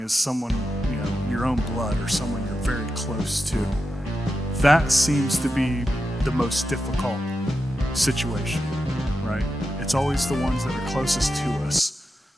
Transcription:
0.50 0.81 G1 medium
0.50 0.83 G2 loud
0.50 kick loud
0.50 open hi-hat medium
0.83 1.02 D2 medium
0.83 1.03 D3 medium
0.83 kick loud
0.83 open hi-hat medium
1.03 1.35 G1 medium
1.03 1.36 G2 loud
1.03 snare loud
1.03 open hi-hat medium
1.37 1.56 G1 medium
1.37 1.54 G2 medium
1.37 open hi-hat medium
1.58 1.89 F1 loud
1.58 1.90 F2 loud
1.58 kick loud
1.58 open hi-hat medium
1.91 2.10 A#1 medium
1.91 2.11 A#2 loud
1.91 kick loud
1.91 open hi-hat medium
2.10 2.61 G1 medium
2.10 2.64 G2 medium
2.10 snare loud
2.10 open hi-hat medium
2.46 open hi-hat medium
2.65 3.15 D2 medium
2.65 3.18 D3 loud
2.65 kick loud
2.65 open hi-hat medium
2.99 open hi-hat medium
3.18 3.50 G1 medium
3.18 3.46 G2 medium
3.18 snare loud
3.18 open hi-hat medium
3.53 3.71 G1 medium
3.53 3.72 G2 loud
3.53 kick loud
3.53 open hi-hat medium
3.72 4.04 G1 medium
3.72 4.00 G2 medium
3.72 kick medium
3.72 open hi-hat medium
4.06 4.25 A#1 medium
4.06 4.25 A#2 loud
4.06 open hi-hat medium
4.26 4.57 G1 loud
4.26 4.59 G2 loud
4.26 snare loud
4.26 open hi-hat medium
4.60 4.78 C2 medium
4.60 4.79 C3 loud
4.60 kick loud
4.60 open hi-hat medium
4.79 5.11 C2 loud
4.79 5.12 C3 loud
4.79 kick loud
4.79 open hi-hat medium
5.13 5.32 G2 loud
5.13 5.33 G3 loud
5.13 open hi-hat medium
5.33 5.65 C2 medium
5.33 5.66 C3 loud
5.33 snare loud
5.33 open hi-hat medium
5.67 5.86 C2 medium
5.67 5.83 C3 medium
5.67 open hi-hat medium
5.78 snare soft
5.87 6.18 A#1 medium
5.87 6.20 A#2 loud
5.87 kick loud
5.87 open hi-hat medium
6.20 6.39 D#2 medium
6.20 6.40 D#3 loud
6.20 kick loud
6.20 open hi-hat medium
6.40 6.90 C2 medium
6.40 6.94 C3 medium
6.40 snare loud
6.40 open hi-hat medium
6.74 open hi-hat medium
6.85 snare soft
6.93 7.43 G2 medium
6.93 7.47 G3 loud
6.93 kick loud
6.93 open hi-hat medium
7.28 open hi-hat medium
7.47 7.78 C2 medium
7.47 7.74 C3 medium
7.47 snare loud
7.47 open hi-hat medium
7.79 7.99 C2 medium
7.79 7.98 C3 loud
7.79 kick loud
7.79 open hi-hat medium
7.92 snare soft
7.98 8.51 A#1 medium
7.98 8.52 A#2 loud
7.98 snare medium
8.36 snare medium
8.52 8.86 D#2 medium
8.52 8.85 D#3 loud
8.52 snare medium
8.72 snare medium
8.86 9.06 C2 medium
8.86 9.06 C3 loud
8.86 snare medium
8.98 snare medium
9.07 9.38 G1 medium
9.07 9.40 G2 loud
9.07 kick medium
9.07 open hi-hat medium
9.40 9.59 D2 medium
9.40 9.60 D3 medium
9.40 kick loud
9.40 open hi-hat medium
9.60 9.92 G1 medium
9.60 9.92 G2 loud
9.60 snare loud
9.60 open hi-hat medium
9.93 10.13 G1 medium
9.93 10.10 G2 medium
9.93 10.14 G5 medium
9.93 open hi-hat medium
10.14 10.46 F1 medium
10.14 10.47 F2 loud
10.14 10.32 F5 medium
10.14 kick loud
10.14 open hi-hat medium
10.33 10.50 D5 medium
10.48 10.66 A#1 medium
10.48 10.67 A#2 loud
10.48 10.68 C5 medium
10.48 kick loud
10.48 open hi-hat medium
10.67 11.18 G1 medium
10.67 11.20 G2 medium
10.67 10.86 A#4 medium
10.67 snare loud
10.67 open hi-hat medium
10.86 11.03 G4 medium
11.01 11.21 F4 medium
11.01 open hi-hat medium
11.13 snare soft
11.21 11.70 D2 medium
11.21 11.73 D3 loud
11.21 11.54 G4 medium
11.21 kick medium
11.21 open hi-hat medium
11.55 open hi-hat medium
11.73 11.79 G1 medium
11.73 11.79 G2 medium
11.73 snare loud
11.73 open hi-hat medium

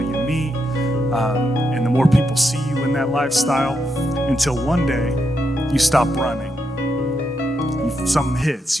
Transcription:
0.00 3.44 B1 medium
0.00 0.19 F#3 medium
0.00 0.19 C#4 medium
0.00 0.74 B4 medium
0.00 0.53 C#5 medium
0.00 1.14 D#5 medium
0.00 0.12 G#5 medium
0.13 0.40 C#5 medium
0.13 1.54 G#5 medium
0.54 0.80 D#4 medium
0.54 1.94 C#5 medium
0.74 1.00 C#4 medium
0.74 2.75 B4 medium
0.94 1.20 C#3 medium
0.94 1.20 D#4 medium
1.14 1.40 G#4 soft
1.14 3.14 D#5 medium
1.34 1.60 B3 medium
1.34 1.61 C#4 medium
1.34 3.35 F#5 medium
1.55 1.81 D#3 medium
1.55 2.14 G#5 medium
1.75 2.01 B4 medium
1.95 2.21 F#3 medium
1.95 2.21 C#4 medium
1.95 2.54 C#5 medium
2.15 2.41 C#5 medium
2.15 3.55 G#5 medium
2.55 2.81 D#4 medium
2.55 3.57 C#5 medium
2.75 3.01 C#4 medium
2.75 4.76 B4 medium
2.96 3.22 C#3 medium
2.96 3.22 D#4 medium
3.16 3.42 G#4 medium
3.16 5.16 D#5 medium
3.36 3.62 B3 medium
3.36 3.62 C#4 medium
3.36 3.57 F#5 medium
3.56 7.46 B1 medium
3.56 3.82 D#3 medium
3.56 4.15 G#5 medium
3.76 4.02 B4 medium
3.96 4.22 E3 medium
3.96 4.22 C#4 medium
3.96 4.55 C#5 medium
4.16 4.42 C#5 medium
4.16 5.55 G#5 medium
4.56 4.83 D#4 medium
4.56 5.96 C#5 medium
4.77 5.03 C#4 medium
4.77 6.76 B4 medium
4.96 5.23 C#3 medium
4.96 5.23 D#4 medium
5.17 5.43 G#4 medium
5.17 7.18 D#5 medium
5.37 5.63 C#4 medium
5.37 7.38 E5 medium
5.56 5.83 D#3 medium
5.56 6.16 G#5 medium
5.77 6.03 B4 medium
5.97 6.23 E3 medium
5.97 6.23 C#4 medium
5.97 6.56 C#5 medium
6.17 6.43 C#5 medium
6.17 7.60 G#5 medium
6.57 6.84 D#4 medium
6.57 8.42 C#5 medium
6.77 7.04 C#4 medium
6.77 7.60 B4 medium
6.98 7.24 C#3 medium
6.98 7.24 D#4 medium
7.18 7.44 G#4 medium
7.18 7.60 D#5 medium
7.38 7.64 C#4 medium
7.38 7.60 E5 medium
7.58 8.42 B1 medium
7.58 7.84 D#3 medium
7.58 8.17 C#6 medium
7.78 8.05 C#5 medium
7.98 8.25 F#3 medium
7.98 8.25 C#4 medium
7.98 8.42 D#5 medium
8.18 8.42 C#6 medium

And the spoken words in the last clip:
you meet, um, and the more people see you in that lifestyle until one day you stop running. You, something hits.